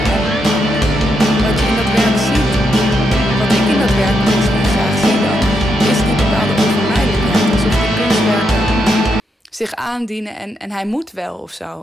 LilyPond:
<<
  \new Staff \with { instrumentName = "Lead electric guitar" } { \time 4/4 \key c \major \tempo 4 = 156 e''8 d''2~ d''8 d''4 | g''4 e''4 d''4. g''8 | e''8 d''2~ d''8 d''4 | g''4 e''4 d''4. g''8 |
e''8 d''2~ d''8 d''4 | e''4 d''8 e''8 a''2 | }
  \new Staff \with { instrumentName = "Tonewheel organ" } { \time 4/4 \key c \major <d' a' e''>1 | <c' g' d''>1~ | <c' g' d''>1 | <g d' a'>1~ |
<g d' a'>1 | <a e' b'>1 | }
  \new Staff \with { instrumentName = "Distorted electric guitar" } { \clef bass \time 4/4 \key c \major <d a d'>4. <d a d'>4. <d a d'>4 | <c g c'>4. <c g c'>4. <c g c'>4 | <c g c'>4. <c g c'>4. <c g c'>4 | <g, d g>4. <g, d g>4. <g, d g>4 |
<g, d g>4. <g, d g>4. <g, d g>4 | <a, e a>4. <a, e a>4. <a, e a>4 | }
  \new Staff \with { instrumentName = "Overdriven electric guitar" } { \clef bass \time 4/4 \key c \major <d a d'>1 | <c g c'>1 | <c g c'>1 | <g, d g>1 |
<g, d g>1 | <a, e a>1 | }
  \new Staff \with { instrumentName = "Picked electric bass" } { \clef bass \time 4/4 \key c \major d,8 d,8 d,8 d,8 d,8 c,8 d,8 b,,8 | c,8 c,8 c,8 c,8 c,8 a,,8 c,8 c,8 | c,8 c,8 c,8 c,8 c,8 a,,8 c,8 a,,8 | g,,8 g,,8 g,,8 g,,8 g,,8 e,,8 g,,8 g,,8 |
g,,8 g,,8 g,,8 g,,8 g,,8 e,,8 g,,8 b,,8 | a,,8 a,,8 a,,8 a,,8 a,,8 g,,8 a,,8 a,,8 | }
  \new DrumStaff \with { instrumentName = "Drums" } \drummode { \time 4/4 <cymc bd>4 <cymc sn>4 <cymc bd>8 bd8 <cymc sn>8 bd8 | <cymc bd>4 <cymc sn>4 <cymc bd>8 bd8 <cymc sn>8 bd8 | <cymc bd>4 <cymc sn>4 <cymc bd>8 bd8 <cymc sn>8 bd8 | <cymc bd>4 <cymc sn>4 <cymc bd>8 bd8 <cymc sn>8 bd8 |
<cymc bd>4 <cymc sn>4 <cymc bd>8 bd8 <cymc sn>8 bd8 | <cymc bd>4 <cymc sn>4 <cymc bd>8 bd8 <cymc sn>8 bd8 | }
>>